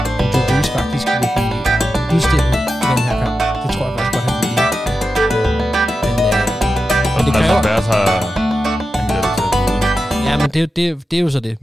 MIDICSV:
0, 0, Header, 1, 5, 480
1, 0, Start_track
1, 0, Key_signature, 1, "major"
1, 0, Tempo, 291545
1, 321, Time_signature, 4, 2, 24, 8
1, 17220, End_track
2, 0, Start_track
2, 0, Title_t, "Steel-string acoustic guitar"
2, 0, Program_c, 0, 25
2, 87, Note_on_c, 0, 72, 91
2, 321, Note_off_c, 0, 72, 0
2, 321, Note_on_c, 0, 71, 86
2, 555, Note_off_c, 0, 71, 0
2, 561, Note_on_c, 0, 72, 95
2, 791, Note_off_c, 0, 72, 0
2, 796, Note_on_c, 0, 74, 89
2, 1037, Note_off_c, 0, 74, 0
2, 1048, Note_on_c, 0, 75, 115
2, 1274, Note_off_c, 0, 75, 0
2, 1287, Note_on_c, 0, 74, 80
2, 1960, Note_off_c, 0, 74, 0
2, 2020, Note_on_c, 0, 78, 101
2, 2262, Note_off_c, 0, 78, 0
2, 2262, Note_on_c, 0, 79, 104
2, 2404, Note_off_c, 0, 79, 0
2, 2733, Note_on_c, 0, 76, 95
2, 2966, Note_off_c, 0, 76, 0
2, 2972, Note_on_c, 0, 73, 107
2, 3196, Note_off_c, 0, 73, 0
2, 3213, Note_on_c, 0, 74, 82
2, 3446, Note_off_c, 0, 74, 0
2, 3461, Note_on_c, 0, 67, 55
2, 3681, Note_off_c, 0, 67, 0
2, 3687, Note_on_c, 0, 71, 85
2, 3923, Note_off_c, 0, 71, 0
2, 3929, Note_on_c, 0, 74, 90
2, 4155, Note_off_c, 0, 74, 0
2, 4171, Note_on_c, 0, 76, 87
2, 4412, Note_off_c, 0, 76, 0
2, 4412, Note_on_c, 0, 79, 104
2, 4637, Note_off_c, 0, 79, 0
2, 4657, Note_on_c, 0, 83, 112
2, 4886, Note_off_c, 0, 83, 0
2, 4893, Note_on_c, 0, 81, 100
2, 5122, Note_off_c, 0, 81, 0
2, 5122, Note_on_c, 0, 78, 85
2, 6082, Note_off_c, 0, 78, 0
2, 6800, Note_on_c, 0, 78, 107
2, 7031, Note_off_c, 0, 78, 0
2, 7050, Note_on_c, 0, 79, 92
2, 7278, Note_off_c, 0, 79, 0
2, 7285, Note_on_c, 0, 78, 114
2, 7513, Note_off_c, 0, 78, 0
2, 7534, Note_on_c, 0, 76, 96
2, 7766, Note_off_c, 0, 76, 0
2, 7773, Note_on_c, 0, 75, 109
2, 7997, Note_off_c, 0, 75, 0
2, 8014, Note_on_c, 0, 74, 83
2, 8247, Note_off_c, 0, 74, 0
2, 8254, Note_on_c, 0, 72, 91
2, 8478, Note_off_c, 0, 72, 0
2, 8498, Note_on_c, 0, 69, 84
2, 8728, Note_off_c, 0, 69, 0
2, 8735, Note_on_c, 0, 71, 89
2, 9395, Note_off_c, 0, 71, 0
2, 9688, Note_on_c, 0, 76, 89
2, 9914, Note_off_c, 0, 76, 0
2, 9933, Note_on_c, 0, 74, 88
2, 10165, Note_off_c, 0, 74, 0
2, 10171, Note_on_c, 0, 75, 93
2, 10396, Note_off_c, 0, 75, 0
2, 10404, Note_on_c, 0, 76, 89
2, 10642, Note_off_c, 0, 76, 0
2, 10655, Note_on_c, 0, 78, 102
2, 10878, Note_off_c, 0, 78, 0
2, 10891, Note_on_c, 0, 79, 97
2, 11125, Note_off_c, 0, 79, 0
2, 11137, Note_on_c, 0, 71, 62
2, 11352, Note_off_c, 0, 71, 0
2, 11352, Note_on_c, 0, 74, 103
2, 11596, Note_off_c, 0, 74, 0
2, 11599, Note_on_c, 0, 79, 101
2, 11830, Note_off_c, 0, 79, 0
2, 11838, Note_on_c, 0, 78, 95
2, 12076, Note_off_c, 0, 78, 0
2, 12082, Note_on_c, 0, 76, 90
2, 12313, Note_off_c, 0, 76, 0
2, 12313, Note_on_c, 0, 74, 91
2, 12555, Note_off_c, 0, 74, 0
2, 12563, Note_on_c, 0, 72, 104
2, 12791, Note_off_c, 0, 72, 0
2, 12794, Note_on_c, 0, 74, 68
2, 13036, Note_off_c, 0, 74, 0
2, 13043, Note_on_c, 0, 76, 97
2, 13268, Note_off_c, 0, 76, 0
2, 13274, Note_on_c, 0, 78, 104
2, 13504, Note_off_c, 0, 78, 0
2, 13524, Note_on_c, 0, 78, 86
2, 14188, Note_off_c, 0, 78, 0
2, 14721, Note_on_c, 0, 78, 82
2, 14958, Note_off_c, 0, 78, 0
2, 14964, Note_on_c, 0, 79, 96
2, 15188, Note_off_c, 0, 79, 0
2, 15195, Note_on_c, 0, 81, 97
2, 15427, Note_off_c, 0, 81, 0
2, 15434, Note_on_c, 0, 82, 94
2, 15666, Note_off_c, 0, 82, 0
2, 15683, Note_on_c, 0, 83, 102
2, 15920, Note_off_c, 0, 83, 0
2, 15928, Note_on_c, 0, 81, 95
2, 16153, Note_off_c, 0, 81, 0
2, 16166, Note_on_c, 0, 79, 82
2, 16409, Note_off_c, 0, 79, 0
2, 16409, Note_on_c, 0, 76, 104
2, 16644, Note_off_c, 0, 76, 0
2, 16644, Note_on_c, 0, 74, 89
2, 17220, Note_off_c, 0, 74, 0
2, 17220, End_track
3, 0, Start_track
3, 0, Title_t, "Mandolin"
3, 0, Program_c, 1, 25
3, 786, Note_on_c, 1, 59, 95
3, 795, Note_on_c, 1, 67, 96
3, 799, Note_on_c, 1, 74, 92
3, 801, Note_on_c, 1, 79, 94
3, 945, Note_off_c, 1, 59, 0
3, 949, Note_off_c, 1, 67, 0
3, 951, Note_off_c, 1, 74, 0
3, 953, Note_off_c, 1, 79, 0
3, 1747, Note_on_c, 1, 59, 107
3, 1756, Note_on_c, 1, 74, 103
3, 1757, Note_on_c, 1, 67, 96
3, 1760, Note_on_c, 1, 79, 107
3, 1906, Note_off_c, 1, 59, 0
3, 1910, Note_off_c, 1, 67, 0
3, 1910, Note_off_c, 1, 74, 0
3, 1912, Note_off_c, 1, 79, 0
3, 2710, Note_on_c, 1, 59, 97
3, 2715, Note_on_c, 1, 67, 85
3, 2722, Note_on_c, 1, 74, 89
3, 2726, Note_on_c, 1, 79, 99
3, 2867, Note_off_c, 1, 59, 0
3, 2870, Note_off_c, 1, 67, 0
3, 2873, Note_off_c, 1, 74, 0
3, 2875, Note_off_c, 1, 79, 0
3, 3658, Note_on_c, 1, 59, 91
3, 3666, Note_on_c, 1, 67, 87
3, 3669, Note_on_c, 1, 74, 89
3, 3676, Note_on_c, 1, 79, 97
3, 3821, Note_off_c, 1, 59, 0
3, 3825, Note_off_c, 1, 67, 0
3, 3827, Note_off_c, 1, 74, 0
3, 3830, Note_off_c, 1, 79, 0
3, 4626, Note_on_c, 1, 57, 79
3, 4636, Note_on_c, 1, 66, 89
3, 4640, Note_on_c, 1, 74, 90
3, 4644, Note_on_c, 1, 78, 105
3, 4785, Note_off_c, 1, 57, 0
3, 4791, Note_off_c, 1, 66, 0
3, 4792, Note_off_c, 1, 74, 0
3, 4794, Note_off_c, 1, 78, 0
3, 5592, Note_on_c, 1, 57, 101
3, 5595, Note_on_c, 1, 66, 96
3, 5600, Note_on_c, 1, 74, 104
3, 5603, Note_on_c, 1, 78, 91
3, 5749, Note_off_c, 1, 57, 0
3, 5750, Note_off_c, 1, 66, 0
3, 5753, Note_off_c, 1, 74, 0
3, 5754, Note_off_c, 1, 78, 0
3, 6547, Note_on_c, 1, 59, 90
3, 6555, Note_on_c, 1, 67, 92
3, 6557, Note_on_c, 1, 74, 96
3, 6560, Note_on_c, 1, 79, 87
3, 6706, Note_off_c, 1, 59, 0
3, 6710, Note_off_c, 1, 67, 0
3, 6711, Note_off_c, 1, 74, 0
3, 6713, Note_off_c, 1, 79, 0
3, 7517, Note_on_c, 1, 59, 89
3, 7522, Note_on_c, 1, 67, 93
3, 7525, Note_on_c, 1, 74, 108
3, 7531, Note_on_c, 1, 79, 96
3, 7671, Note_off_c, 1, 59, 0
3, 7673, Note_off_c, 1, 67, 0
3, 7675, Note_off_c, 1, 74, 0
3, 7678, Note_off_c, 1, 79, 0
3, 8483, Note_on_c, 1, 59, 93
3, 8488, Note_on_c, 1, 67, 88
3, 8490, Note_on_c, 1, 74, 90
3, 8494, Note_on_c, 1, 79, 90
3, 8634, Note_off_c, 1, 59, 0
3, 8636, Note_off_c, 1, 67, 0
3, 8637, Note_off_c, 1, 74, 0
3, 8639, Note_off_c, 1, 79, 0
3, 9438, Note_on_c, 1, 59, 90
3, 9444, Note_on_c, 1, 67, 91
3, 9448, Note_on_c, 1, 74, 92
3, 9453, Note_on_c, 1, 79, 98
3, 9591, Note_off_c, 1, 59, 0
3, 9595, Note_off_c, 1, 67, 0
3, 9596, Note_off_c, 1, 74, 0
3, 9599, Note_off_c, 1, 79, 0
3, 10393, Note_on_c, 1, 59, 89
3, 10399, Note_on_c, 1, 67, 96
3, 10404, Note_on_c, 1, 74, 90
3, 10409, Note_on_c, 1, 79, 96
3, 10549, Note_off_c, 1, 59, 0
3, 10552, Note_off_c, 1, 67, 0
3, 10554, Note_off_c, 1, 74, 0
3, 10557, Note_off_c, 1, 79, 0
3, 11349, Note_on_c, 1, 59, 95
3, 11358, Note_on_c, 1, 67, 95
3, 11360, Note_on_c, 1, 74, 95
3, 11367, Note_on_c, 1, 79, 96
3, 11507, Note_off_c, 1, 59, 0
3, 11511, Note_off_c, 1, 67, 0
3, 11512, Note_off_c, 1, 74, 0
3, 11516, Note_off_c, 1, 79, 0
3, 12317, Note_on_c, 1, 57, 80
3, 12319, Note_on_c, 1, 66, 99
3, 12329, Note_on_c, 1, 74, 99
3, 12332, Note_on_c, 1, 78, 99
3, 12470, Note_off_c, 1, 57, 0
3, 12471, Note_off_c, 1, 66, 0
3, 12476, Note_off_c, 1, 74, 0
3, 12478, Note_off_c, 1, 78, 0
3, 13270, Note_on_c, 1, 57, 101
3, 13279, Note_on_c, 1, 66, 92
3, 13283, Note_on_c, 1, 74, 107
3, 13287, Note_on_c, 1, 78, 108
3, 13427, Note_off_c, 1, 57, 0
3, 13431, Note_off_c, 1, 66, 0
3, 13433, Note_off_c, 1, 74, 0
3, 13435, Note_off_c, 1, 78, 0
3, 14231, Note_on_c, 1, 57, 87
3, 14233, Note_on_c, 1, 66, 94
3, 14238, Note_on_c, 1, 74, 101
3, 14243, Note_on_c, 1, 78, 92
3, 14387, Note_off_c, 1, 57, 0
3, 14387, Note_off_c, 1, 66, 0
3, 14390, Note_off_c, 1, 74, 0
3, 14393, Note_off_c, 1, 78, 0
3, 15186, Note_on_c, 1, 57, 93
3, 15194, Note_on_c, 1, 66, 101
3, 15197, Note_on_c, 1, 74, 103
3, 15204, Note_on_c, 1, 78, 111
3, 15344, Note_off_c, 1, 57, 0
3, 15348, Note_off_c, 1, 66, 0
3, 15349, Note_off_c, 1, 74, 0
3, 15352, Note_off_c, 1, 78, 0
3, 16155, Note_on_c, 1, 59, 105
3, 16161, Note_on_c, 1, 67, 92
3, 16165, Note_on_c, 1, 74, 83
3, 16169, Note_on_c, 1, 79, 112
3, 16307, Note_off_c, 1, 59, 0
3, 16311, Note_off_c, 1, 67, 0
3, 16313, Note_off_c, 1, 74, 0
3, 16315, Note_off_c, 1, 79, 0
3, 17116, Note_on_c, 1, 59, 99
3, 17119, Note_on_c, 1, 67, 100
3, 17123, Note_on_c, 1, 74, 104
3, 17128, Note_on_c, 1, 79, 106
3, 17220, Note_off_c, 1, 59, 0
3, 17220, Note_off_c, 1, 67, 0
3, 17220, Note_off_c, 1, 74, 0
3, 17220, Note_off_c, 1, 79, 0
3, 17220, End_track
4, 0, Start_track
4, 0, Title_t, "Five-string banjo"
4, 0, Program_c, 2, 105
4, 0, Note_on_c, 2, 57, 60
4, 0, Note_on_c, 2, 62, 64
4, 81, Note_off_c, 2, 62, 0
4, 81, Note_on_c, 2, 62, 60
4, 269, Note_off_c, 2, 57, 0
4, 317, Note_on_c, 2, 55, 81
4, 558, Note_on_c, 2, 59, 60
4, 794, Note_on_c, 2, 50, 59
4, 996, Note_off_c, 2, 55, 0
4, 1025, Note_off_c, 2, 59, 0
4, 1045, Note_on_c, 2, 59, 57
4, 1280, Note_on_c, 2, 67, 73
4, 1475, Note_off_c, 2, 50, 0
4, 1525, Note_on_c, 2, 55, 60
4, 1713, Note_off_c, 2, 59, 0
4, 1737, Note_off_c, 2, 67, 0
4, 1756, Note_on_c, 2, 67, 63
4, 1987, Note_off_c, 2, 55, 0
4, 2006, Note_on_c, 2, 55, 66
4, 2226, Note_off_c, 2, 55, 0
4, 2239, Note_off_c, 2, 67, 0
4, 2246, Note_on_c, 2, 55, 84
4, 2385, Note_off_c, 2, 62, 0
4, 2490, Note_on_c, 2, 62, 54
4, 2709, Note_off_c, 2, 55, 0
4, 2728, Note_on_c, 2, 55, 47
4, 2970, Note_on_c, 2, 67, 61
4, 3194, Note_off_c, 2, 62, 0
4, 3201, Note_on_c, 2, 62, 70
4, 3402, Note_off_c, 2, 55, 0
4, 3444, Note_on_c, 2, 55, 58
4, 3636, Note_off_c, 2, 67, 0
4, 3682, Note_on_c, 2, 67, 60
4, 3920, Note_off_c, 2, 62, 0
4, 3927, Note_on_c, 2, 62, 60
4, 4113, Note_off_c, 2, 55, 0
4, 4154, Note_off_c, 2, 62, 0
4, 4154, Note_on_c, 2, 62, 68
4, 4162, Note_off_c, 2, 67, 0
4, 4395, Note_off_c, 2, 62, 0
4, 4395, Note_on_c, 2, 62, 53
4, 4628, Note_on_c, 2, 57, 51
4, 4876, Note_off_c, 2, 62, 0
4, 4876, Note_on_c, 2, 62, 59
4, 5089, Note_off_c, 2, 57, 0
4, 5109, Note_on_c, 2, 57, 67
4, 5355, Note_off_c, 2, 62, 0
4, 5362, Note_on_c, 2, 62, 62
4, 5572, Note_off_c, 2, 57, 0
4, 5592, Note_on_c, 2, 57, 70
4, 5832, Note_off_c, 2, 62, 0
4, 5838, Note_on_c, 2, 62, 54
4, 6070, Note_off_c, 2, 57, 0
4, 6077, Note_on_c, 2, 55, 78
4, 6549, Note_off_c, 2, 55, 0
4, 6556, Note_on_c, 2, 55, 55
4, 6808, Note_on_c, 2, 67, 55
4, 7040, Note_off_c, 2, 62, 0
4, 7040, Note_on_c, 2, 62, 66
4, 7286, Note_off_c, 2, 55, 0
4, 7293, Note_on_c, 2, 55, 57
4, 7518, Note_off_c, 2, 67, 0
4, 7525, Note_on_c, 2, 67, 62
4, 7759, Note_off_c, 2, 62, 0
4, 7765, Note_on_c, 2, 62, 55
4, 8003, Note_on_c, 2, 59, 70
4, 8242, Note_off_c, 2, 62, 0
4, 8249, Note_on_c, 2, 62, 58
4, 8478, Note_off_c, 2, 55, 0
4, 8484, Note_on_c, 2, 55, 55
4, 8680, Note_off_c, 2, 59, 0
4, 8730, Note_on_c, 2, 59, 62
4, 8944, Note_off_c, 2, 55, 0
4, 8964, Note_on_c, 2, 55, 72
4, 9193, Note_off_c, 2, 59, 0
4, 9212, Note_on_c, 2, 59, 56
4, 9422, Note_off_c, 2, 55, 0
4, 9442, Note_on_c, 2, 55, 73
4, 9665, Note_off_c, 2, 59, 0
4, 9685, Note_on_c, 2, 59, 56
4, 9830, Note_off_c, 2, 67, 0
4, 9900, Note_off_c, 2, 59, 0
4, 9920, Note_on_c, 2, 59, 66
4, 10119, Note_off_c, 2, 55, 0
4, 10163, Note_off_c, 2, 62, 0
4, 10169, Note_on_c, 2, 62, 52
4, 10404, Note_on_c, 2, 55, 61
4, 10598, Note_off_c, 2, 59, 0
4, 10652, Note_on_c, 2, 59, 55
4, 10862, Note_off_c, 2, 55, 0
4, 10882, Note_on_c, 2, 55, 66
4, 11112, Note_off_c, 2, 59, 0
4, 11131, Note_on_c, 2, 59, 64
4, 11343, Note_off_c, 2, 55, 0
4, 11362, Note_on_c, 2, 55, 71
4, 11595, Note_off_c, 2, 59, 0
4, 11615, Note_on_c, 2, 59, 62
4, 11840, Note_off_c, 2, 55, 0
4, 11845, Note_off_c, 2, 59, 0
4, 11847, Note_on_c, 2, 57, 80
4, 12091, Note_off_c, 2, 62, 0
4, 12097, Note_on_c, 2, 62, 54
4, 12313, Note_off_c, 2, 57, 0
4, 12332, Note_on_c, 2, 57, 56
4, 12562, Note_off_c, 2, 62, 0
4, 12569, Note_on_c, 2, 62, 58
4, 12801, Note_off_c, 2, 62, 0
4, 12808, Note_on_c, 2, 62, 75
4, 13003, Note_off_c, 2, 57, 0
4, 13048, Note_on_c, 2, 57, 61
4, 13279, Note_off_c, 2, 62, 0
4, 13285, Note_on_c, 2, 62, 62
4, 13528, Note_off_c, 2, 62, 0
4, 13534, Note_on_c, 2, 62, 61
4, 13714, Note_off_c, 2, 57, 0
4, 13767, Note_on_c, 2, 57, 79
4, 14004, Note_off_c, 2, 62, 0
4, 14010, Note_on_c, 2, 62, 62
4, 14242, Note_off_c, 2, 62, 0
4, 14242, Note_on_c, 2, 62, 58
4, 14440, Note_off_c, 2, 57, 0
4, 14489, Note_off_c, 2, 62, 0
4, 14489, Note_on_c, 2, 62, 60
4, 14718, Note_off_c, 2, 62, 0
4, 14718, Note_on_c, 2, 62, 68
4, 14974, Note_on_c, 2, 57, 61
4, 15206, Note_off_c, 2, 62, 0
4, 15206, Note_on_c, 2, 62, 59
4, 15442, Note_off_c, 2, 62, 0
4, 15449, Note_on_c, 2, 62, 61
4, 15636, Note_off_c, 2, 57, 0
4, 15678, Note_on_c, 2, 59, 74
4, 15916, Note_off_c, 2, 62, 0
4, 15923, Note_on_c, 2, 62, 60
4, 16160, Note_on_c, 2, 55, 56
4, 16355, Note_off_c, 2, 59, 0
4, 16405, Note_on_c, 2, 59, 56
4, 16590, Note_off_c, 2, 62, 0
4, 16623, Note_off_c, 2, 55, 0
4, 16643, Note_on_c, 2, 55, 70
4, 16876, Note_off_c, 2, 59, 0
4, 16896, Note_on_c, 2, 59, 63
4, 17104, Note_off_c, 2, 55, 0
4, 17124, Note_on_c, 2, 55, 74
4, 17220, Note_off_c, 2, 55, 0
4, 17220, Note_off_c, 2, 59, 0
4, 17220, End_track
5, 0, Start_track
5, 0, Title_t, "Upright bass"
5, 0, Program_c, 3, 32
5, 0, Note_on_c, 3, 33, 84
5, 243, Note_off_c, 3, 33, 0
5, 322, Note_on_c, 3, 31, 99
5, 1040, Note_off_c, 3, 31, 0
5, 1279, Note_on_c, 3, 38, 83
5, 1999, Note_off_c, 3, 38, 0
5, 2248, Note_on_c, 3, 31, 87
5, 2605, Note_off_c, 3, 31, 0
5, 2727, Note_on_c, 3, 33, 92
5, 3133, Note_off_c, 3, 33, 0
5, 3205, Note_on_c, 3, 35, 84
5, 3611, Note_off_c, 3, 35, 0
5, 3680, Note_on_c, 3, 36, 88
5, 4089, Note_off_c, 3, 36, 0
5, 4158, Note_on_c, 3, 38, 92
5, 4879, Note_off_c, 3, 38, 0
5, 5118, Note_on_c, 3, 33, 86
5, 5839, Note_off_c, 3, 33, 0
5, 6074, Note_on_c, 3, 31, 91
5, 6796, Note_off_c, 3, 31, 0
5, 7041, Note_on_c, 3, 38, 82
5, 7760, Note_off_c, 3, 38, 0
5, 8002, Note_on_c, 3, 31, 92
5, 8721, Note_off_c, 3, 31, 0
5, 8965, Note_on_c, 3, 38, 81
5, 9683, Note_off_c, 3, 38, 0
5, 9922, Note_on_c, 3, 31, 91
5, 10640, Note_off_c, 3, 31, 0
5, 10883, Note_on_c, 3, 35, 91
5, 11290, Note_off_c, 3, 35, 0
5, 11369, Note_on_c, 3, 36, 82
5, 11773, Note_off_c, 3, 36, 0
5, 11844, Note_on_c, 3, 38, 99
5, 12562, Note_off_c, 3, 38, 0
5, 12811, Note_on_c, 3, 33, 93
5, 13526, Note_off_c, 3, 33, 0
5, 13760, Note_on_c, 3, 38, 98
5, 14478, Note_off_c, 3, 38, 0
5, 14719, Note_on_c, 3, 35, 82
5, 15127, Note_off_c, 3, 35, 0
5, 15199, Note_on_c, 3, 33, 87
5, 15606, Note_off_c, 3, 33, 0
5, 15678, Note_on_c, 3, 31, 101
5, 16396, Note_off_c, 3, 31, 0
5, 16637, Note_on_c, 3, 38, 89
5, 17220, Note_off_c, 3, 38, 0
5, 17220, End_track
0, 0, End_of_file